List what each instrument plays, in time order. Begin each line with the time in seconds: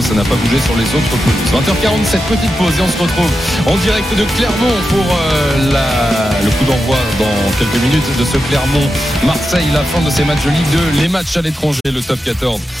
0.05 picked electric bass E1, distorted electric guitar E2 B2, kick, china
0.25 picked electric bass G1, distorted electric guitar G2 D3 G3, kick
0.45 picked electric bass A1, distorted electric guitar A2 E3 A3, kick, china
0.66 picked electric bass E1, distorted electric guitar E2 B2 E3, kick
0.86 picked electric bass B1, distorted electric guitar B2 F#3 B3, kick, china
1.06 picked electric bass E1, distorted electric guitar E2 B2 E3, kick
1.27 picked electric bass D2, distorted electric guitar D3 A3 D4, snare, china
1.47 picked electric bass E1, distorted electric guitar E2 B2 E3, kick
1.67 picked electric bass D2, distorted electric guitar D3 A3 D4, snare
1.87 mid tom
1.98 floor tom
2.07 picked electric bass E1, distorted electric guitar E2 B2 E3, lead electric guitar E5, kick, crash, china
2.28 picked electric bass E1, distorted electric guitar E2 B2, lead electric guitar F5, kick
2.48 picked electric bass D2, distorted electric guitar D3 A3 D4, lead electric guitar E5, kick, china
2.68 picked electric bass A1, distorted electric guitar A2 E3 A3, lead electric guitar C5, kick
2.88 muted picked electric bass stroke, muted distorted electric guitar stroke, snare, china
3.08 picked electric bass D2, distorted electric guitar D3 A3 D4, lead electric guitar B4, kick
3.28 picked electric bass E2, distorted electric guitar E3 B3 E4, kick, china
3.47 picked electric bass E1, distorted electric guitar E2 B2, lead electric guitar A4, kick
3.68 picked electric bass A1, distorted electric guitar A2 E3 A3, kick, china
3.88 picked electric bass E1, distorted electric guitar E2 B2 E3, lead electric guitar B4, kick
4.08 china
4.29 picked electric bass G1, distorted electric guitar G2 D3 G3, lead electric guitar A4, kick
4.49 picked electric bass B1, distorted electric guitar B2 F#3 B3, snare, china
4.69 picked electric bass G1, distorted electric guitar G2 D3 G3, lead electric guitar G4, kick
4.90 picked electric bass E1, distorted electric guitar E2 B2, kick, china
5.10 picked electric bass E1, distorted electric guitar E2 B2 E3, kick
5.30 picked electric bass E1, distorted electric guitar E2 B2 E3, lead electric guitar B4, kick, china
5.51 picked electric bass E1, distorted electric guitar E2 B2, lead electric guitar D5, kick
5.71 picked electric bass D2, distorted electric guitar D3 A3 D4, kick, china
5.91 picked electric bass A1, distorted electric guitar A2 E3 A3, lead electric guitar E5, kick
6.11 lead electric guitar E5, muted distorted electric guitar stroke, muted picked electric bass stroke, snare, china
6.31 picked electric bass D2, distorted electric guitar D3 A3 D4, lead electric guitar D5, kick
6.52 picked electric bass E2, distorted electric guitar E3 B3 E4, kick, china
6.72 picked electric bass E1, distorted electric guitar E2 B2, kick
6.92 picked electric bass A1, distorted electric guitar A2 E3 A3, lead electric guitar C5, kick, china
7.12 picked electric bass E1, distorted electric guitar E2 B2 E3, kick
7.32 china
7.53 picked electric bass G1, distorted electric guitar G2 D3 G3, lead electric guitar B4, kick
7.73 picked electric bass B1, distorted electric guitar B2 F#3 B3, snare, china
7.93 picked electric bass G1, distorted electric guitar G2 D3 G3, kick
8.14 picked electric bass E1, distorted electric guitar E2 B2, kick, china
8.35 picked electric bass E1, distorted electric guitar E2 B2 E3, kick
8.54 picked electric bass E1, distorted electric guitar E2 B2 E3, lead electric guitar B4, kick, china
8.75 picked electric bass E1, distorted electric guitar E2 B2, lead electric guitar D5, kick
8.95 picked electric bass D2, distorted electric guitar D3 A3 D4, kick, china
9.15 picked electric bass A1, distorted electric guitar A2 E3 A3, lead electric guitar E5, kick
9.35 muted distorted electric guitar stroke, muted picked electric bass stroke, snare, china
9.56 picked electric bass D2, distorted electric guitar D3 A3 D4, kick
9.76 picked electric bass E2, distorted electric guitar E3 B3 E4, lead electric guitar E5, kick, china
9.97 picked electric bass E1, distorted electric guitar E2 B2, lead electric guitar G5, kick
10.17 picked electric bass A1, distorted electric guitar A2 E3 A3, kick, china
10.37 picked electric bass E1, distorted electric guitar E2 B2 E3, kick
10.58 china
10.78 picked electric bass G1, distorted electric guitar G2 D3 G3, kick
10.98 picked electric bass B1, distorted electric guitar B2 F#3 B3, snare, china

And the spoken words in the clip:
Ça n'a pas bougé sur les autres pelouses. 20h47, petite pause et on se retrouve en direct de Clermont pour le coup d'envoi dans quelques minutes de ce Clermont-Marseille. La fin de ces matchs de Ligue 2, les matchs à l'étranger, le top 14